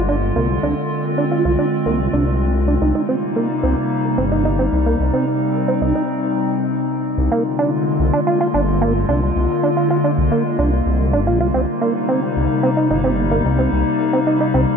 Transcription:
0.00 0.32 G1 medium
0.00 2.77 D3 medium
0.00 2.77 G#3 medium
0.00 0.59 A#3 medium
0.00 2.78 F4 medium
0.09 0.16 D4 loud
0.36 0.59 C2 medium
0.36 0.48 A#3 medium
0.63 0.75 C2 loud
0.63 2.79 C4 medium
0.63 0.75 D4 medium
1.18 1.25 D4 loud
1.32 1.44 F4 medium
1.45 1.56 C2 medium
1.45 1.52 F4 medium
1.59 1.66 D4 loud
1.86 2.09 C2 medium
1.86 1.98 A#3 medium
2.13 2.78 C2 medium
2.13 2.25 D4 medium
2.68 2.75 D4 loud
2.81 2.93 C2 loud
2.81 7.14 C3 medium
2.81 7.14 G3 medium
2.81 4.98 A#3 medium
2.81 2.94 D#4 medium
2.81 7.14 D#4 medium
2.95 3.02 D#4 medium
3.09 3.16 C4 loud
3.36 3.48 A#3 medium
3.63 3.75 C2 medium
3.63 3.75 C4 medium
4.18 4.69 G1 medium
4.18 4.25 C4 loud
4.32 4.44 D#4 medium
4.45 4.52 D#4 medium
4.59 4.66 C4 loud
4.72 4.95 C2 loud
4.86 4.98 A#3 medium
5.00 5.11 C2 loud
5.00 7.16 C4 medium
5.13 5.25 C4 medium
5.68 5.75 C4 loud
5.82 5.93 C2 medium
5.82 5.94 D#4 medium
5.95 6.02 D#4 medium
7.18 7.29 C2 loud
7.18 11.50 D3 medium
7.18 11.50 G#3 medium
7.18 14.77 A#3 medium
7.18 11.50 F4 medium
7.32 7.44 A#3 medium
7.59 7.71 D4 medium
8.00 8.11 C2 medium
8.13 8.21 D4 loud
8.27 8.39 F4 medium
8.41 8.48 F4 medium
8.54 9.05 G1 medium
8.54 8.61 D4 loud
8.81 8.93 A#3 medium
9.09 9.31 C2 loud
9.09 9.21 D4 medium
9.36 9.47 C2 loud
9.63 9.71 D4 loud
9.77 9.89 F4 medium
9.91 9.98 F4 medium
10.04 10.11 D4 loud
10.18 10.29 C2 medium
10.32 10.44 A#3 medium
10.59 10.81 C2 medium
10.59 10.71 D4 medium
10.86 11.15 C2 loud
11.13 11.29 G1 medium
11.13 11.21 D4 loud
11.27 11.42 A#1 medium
11.27 11.39 F4 medium
11.41 11.52 C2 loud
11.41 11.48 F4 medium
11.54 11.66 C2 loud
11.54 14.77 C3 medium
11.54 14.77 G3 medium
11.54 11.61 C4 loud
11.54 14.77 D#4 medium
11.82 11.93 A#3 medium
12.09 12.21 C4 medium
12.36 12.47 C2 medium
12.63 12.70 C4 loud
12.77 12.89 D#4 medium
12.91 13.42 G1 medium
12.91 12.98 D#4 medium
13.04 13.11 C4 loud
13.31 13.43 A#3 medium
13.45 13.68 C2 loud
13.59 13.71 C4 medium
13.72 13.84 C2 loud
14.13 14.21 C4 loud
14.27 14.39 D#4 medium
14.41 14.48 D#4 medium
14.54 14.66 C2 medium
14.54 14.61 C4 loud

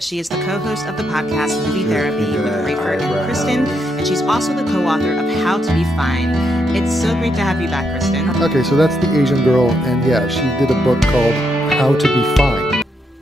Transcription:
0.30 2.98 D3 medium
0.30 1.31 F#4 medium
0.64 1.97 D4 soft
0.98 1.63 A3 soft
1.31 1.49 E4 soft
1.49 2.30 F#4 soft
1.65 2.65 A3 medium
1.98 3.32 D4 soft
2.31 2.98 F#4 soft
2.66 3.65 A3 medium
2.99 5.67 D3 medium
2.99 3.98 F#4 medium
3.33 4.65 D4 soft
3.66 4.32 A3 soft
3.99 4.99 F#4 medium
4.33 5.33 A3 medium
4.67 5.74 D4 soft
5.00 5.67 F#4 soft
5.34 5.74 A3 medium
5.67 8.33 E2 medium
5.67 6.66 E4 medium
6.00 7.33 B3 soft
6.34 8.00 G3 medium
6.67 7.66 E4 medium
7.00 9.68 E3 medium
7.34 8.67 B3 soft
7.67 8.34 E4 medium
8.01 9.00 G3 medium
8.34 11.02 E2 medium
8.34 9.34 E4 soft
8.68 10.01 B3 soft
9.02 10.67 G3 medium
9.35 10.34 E4 medium
9.69 11.02 E3 medium
10.02 11.10 B3 soft
10.36 11.10 E4 soft
10.69 11.10 G3 medium
11.02 12.82 D3 medium
11.02 11.72 D4 medium
11.02 kick medium
11.02 crash medium
11.36 12.69 A3 soft
11.69 12.36 D4 medium
11.69 11.80 F#4 medium
12.03 12.82 F#4 medium
12.03 12.38 A4 medium
12.36 12.82 D4 medium
12.36 12.72 A4 loud
12.36 kick medium
12.70 12.82 A3 soft
12.70 12.82 B4 medium

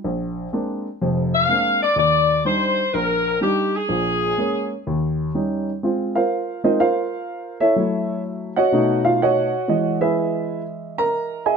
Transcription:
0.04 0.46 A#1 medium
0.53 0.86 G#3 soft
0.53 0.86 A#3 soft
0.53 0.86 C4 soft
0.53 0.87 D4 medium
1.02 1.43 F1 medium
1.02 1.43 F2 medium
1.35 1.79 F5 medium
1.49 1.82 G#3 soft
1.49 1.83 A#3 soft
1.49 1.83 C4 soft
1.49 1.83 D4 medium
1.83 1.97 D5 medium
1.96 2.38 D#2 medium
1.96 2.42 D5 loud
2.45 2.79 G3 soft
2.45 2.79 D4 soft
2.45 2.79 D#4 soft
2.45 2.94 C5 medium
2.94 3.36 A#1 medium
2.94 3.42 A#4 medium
3.41 3.75 G3 soft
3.41 3.75 D4 soft
3.41 3.75 D#4 medium
3.41 3.72 G4 medium
3.75 4.71 G#4 medium
3.89 4.31 A#1 medium
3.89 4.31 A#2 medium
4.38 4.72 G#3 soft
4.38 4.72 A#3 soft
4.38 4.72 C#4 medium
4.87 5.28 D#2 medium
5.34 5.68 G3 soft
5.34 5.69 C#4 soft
5.34 5.69 D#4 medium
5.83 6.20 G#3 soft
5.83 6.20 C4 soft
5.83 6.14 F4 medium
6.15 6.60 F4 medium
6.15 6.60 A#4 medium
6.15 6.61 C5 medium
6.15 6.60 F5 medium
6.64 6.78 G#3 soft
6.64 6.78 C4 soft
6.64 6.79 D#4 medium
6.64 6.78 F4 soft
6.64 6.79 A#4 medium
6.64 6.79 C5 medium
6.64 6.79 D#5 medium
6.80 7.56 F4 medium
6.80 7.56 A#4 medium
6.80 7.56 C5 medium
6.80 7.56 F5 medium
7.60 7.76 E4 medium
7.60 8.20 A4 medium
7.60 8.20 C#5 medium
7.60 8.20 E5 medium
7.76 8.52 F#3 soft
7.76 8.53 A3 soft
7.76 8.53 E4 medium
8.56 9.01 F#4 medium
8.56 9.02 C#5 medium
8.56 9.02 D#5 medium
8.56 9.01 F#5 medium
8.72 9.48 B2 soft
8.72 9.49 A3 soft
8.72 9.49 D#4 medium
9.05 9.20 F4 medium
9.05 9.20 F5 medium
9.22 9.98 F#4 medium
9.22 9.98 C#5 medium
9.22 9.68 D#5 medium
9.22 9.98 F#5 medium
9.68 11.56 E3 soft
9.68 11.56 G#3 soft
9.68 11.45 D#5 medium
10.01 10.61 E4 medium
10.01 10.61 G#4 medium
10.01 10.61 B4 medium
10.01 10.61 E5 medium
10.98 11.43 A#4 medium
10.98 11.42 A#5 medium
11.46 11.56 G#4 medium
11.46 11.56 D#5 medium
11.46 11.56 E5 medium
11.46 11.56 G#5 medium

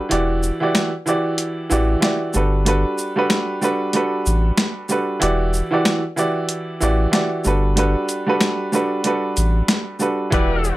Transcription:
0.09 0.52 E1 loud
0.09 0.56 E3 loud
0.09 0.57 E4 medium
0.09 0.57 F#4 medium
0.09 0.58 G4 medium
0.09 0.58 D5 loud
0.09 closed hi-hat loud
0.43 shaker soft
0.60 0.90 E3 loud
0.60 0.90 E4 medium
0.60 0.91 F#4 medium
0.60 0.91 G4 medium
0.60 0.92 D5 loud
0.75 snare loud
0.75 closed hi-hat medium
1.06 1.66 E3 medium
1.06 1.66 E4 medium
1.06 1.67 F#4 medium
1.06 1.67 G4 medium
1.06 1.68 D5 loud
1.06 shaker medium
1.38 closed hi-hat medium
1.69 1.96 A1 medium
1.69 1.99 E3 loud
1.69 2.00 E4 medium
1.69 2.00 F#4 medium
1.69 2.01 G4 medium
1.69 2.02 D5 loud
1.69 shaker medium
2.00 2.31 E3 medium
2.00 2.32 E4 medium
2.00 2.32 F#4 medium
2.00 2.32 G4 medium
2.00 2.33 D5 medium
2.00 snare loud
2.00 snare medium
2.00 closed hi-hat medium
2.34 2.85 G1 loud
2.34 2.64 G3 medium
2.34 2.64 D4 medium
2.34 2.65 F#4 medium
2.34 2.65 A4 medium
2.34 2.65 B4 medium
2.34 shaker medium
2.65 3.12 G3 medium
2.65 3.13 D4 medium
2.65 3.13 F#4 medium
2.65 3.13 A4 medium
2.65 3.14 B4 loud
2.65 closed hi-hat loud
2.98 shaker medium
3.16 3.58 G3 loud
3.16 3.59 D4 medium
3.16 3.59 F#4 medium
3.16 3.59 A4 medium
3.16 3.60 B4 loud
3.30 snare loud
3.30 snare medium
3.30 closed hi-hat medium
3.61 3.92 G3 medium
3.61 3.92 D4 medium
3.61 3.92 F#4 medium
3.61 3.93 A4 medium
3.61 3.93 B4 loud
3.61 shaker medium
3.93 4.83 G3 medium
3.93 4.84 D4 medium
3.93 4.84 F#4 medium
3.93 4.84 A4 medium
3.93 4.85 B4 loud
3.93 closed hi-hat medium
4.26 4.51 A1 medium
4.26 shaker medium
4.58 snare loud
4.58 snare medium
4.58 closed hi-hat medium
4.89 5.19 G3 medium
4.89 5.20 D4 medium
4.89 5.20 F#4 medium
4.89 5.20 A4 medium
4.89 5.21 B4 medium
4.89 shaker medium
5.20 5.62 E1 loud
5.20 5.67 E3 loud
5.20 5.67 E4 medium
5.20 5.68 F#4 medium
5.20 5.68 G4 medium
5.20 5.69 D5 loud
5.20 closed hi-hat loud
5.54 shaker medium
5.71 6.01 E3 medium
5.71 6.01 E4 medium
5.71 6.01 F#4 medium
5.71 6.02 G4 medium
5.71 6.02 D5 loud
5.85 snare loud
5.85 closed hi-hat medium
6.16 6.77 E3 loud
6.16 6.77 E4 medium
6.16 6.77 F#4 medium
6.16 6.78 G4 medium
6.16 6.78 D5 loud
6.16 shaker medium
6.49 closed hi-hat medium
6.80 7.07 A1 medium
6.80 7.10 E3 loud
6.80 7.10 E4 medium
6.80 7.11 F#4 medium
6.80 7.12 G4 medium
6.80 7.12 D5 loud
6.80 shaker medium
7.11 7.42 E3 medium
7.11 7.42 E4 medium
7.11 7.43 F#4 medium
7.11 7.43 G4 medium
7.11 7.44 D5 medium
7.11 snare loud
7.11 snare medium
7.11 closed hi-hat medium
7.44 7.96 G1 loud
7.44 7.74 G3 medium
7.44 7.75 D4 medium
7.44 7.75 F#4 medium
7.44 7.76 A4 medium
7.44 7.76 B4 medium
7.44 shaker medium
7.76 8.23 G3 medium
7.76 8.23 D4 medium
7.76 8.24 F#4 medium
7.76 8.24 A4 medium
7.76 8.24 B4 loud
7.76 closed hi-hat loud
8.09 closed hi-hat medium
8.09 shaker medium
8.26 8.69 G3 loud
8.26 8.69 D4 medium
8.26 8.70 F#4 medium
8.26 8.70 A4 medium
8.26 8.70 B4 loud
8.41 snare loud
8.41 closed hi-hat medium
8.72 9.02 G3 medium
8.72 9.03 D4 medium
8.72 9.03 F#4 medium
8.72 9.04 A4 medium
8.72 9.04 B4 loud
8.72 shaker medium
9.04 9.94 G3 medium
9.04 9.94 D4 medium
9.04 9.95 F#4 medium
9.04 9.95 A4 medium
9.04 9.95 B4 loud
9.04 closed hi-hat medium
9.37 9.62 A1 medium
9.37 closed hi-hat medium
9.37 shaker medium
9.68 snare loud
9.68 snare medium
9.68 closed hi-hat medium
9.99 10.30 G3 medium
9.99 10.30 D4 medium
9.99 10.30 F#4 medium
9.99 10.31 A4 medium
9.99 10.31 B4 medium
9.99 shaker medium
10.30 10.73 E1 loud
10.30 10.76 E3 medium
10.30 10.76 G3 medium
10.30 10.76 E4 medium
10.30 10.76 F#4 medium
10.30 10.76 G4 medium
10.30 10.76 B4 loud
10.30 10.76 D5 loud
10.30 kick loud
10.30 closed hi-hat loud
10.64 shaker soft

